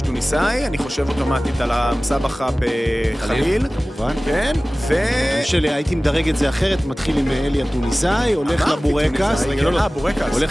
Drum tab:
HH |x---x---x-x-x-----x-----x-x-x-x-|x---x---x---x---x---x---x-x-x---|x---x---x-x-x---x---x---xxxxx---|x---x---x---x---x---x---x-x-x---|
SD |--o---o-o-------o-o---o-o-----o-|--o-----o-o-o-o---------o-------|--o---o-o-----o-------o-ooooo---|--o-----o-o-o-o---------o-------|
BD |o-------------------------------|o---------------------o-----o---|o-----------o---o---------------|o---------------------o-----o---|

HH |x---x---x-x-x---x---x---x-xxx---|x---x---x---x---x---x---x-x-x---|x---x---x-x-x---x---x---xxxxx---|
SD |--o---o-o-----o-------o-o-ooo---|--o-----o-o-o-o---------o-------|--o---o-o-----o-------o-ooooo---|
BD |o-----------o---o---------------|o---------------------o-----o---|o-----------o---o---------------|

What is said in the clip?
טוניסאי, אני חושב אוטומטית על המסבחה בחליל. כמובן. כן, ו... חושב, הייתי מדרג את זה אחרת, מתחיל עם אה, אלי הטוניסאי, הולך לבורקס, רגע, כן. לא, לא, אה, בורקס. הולך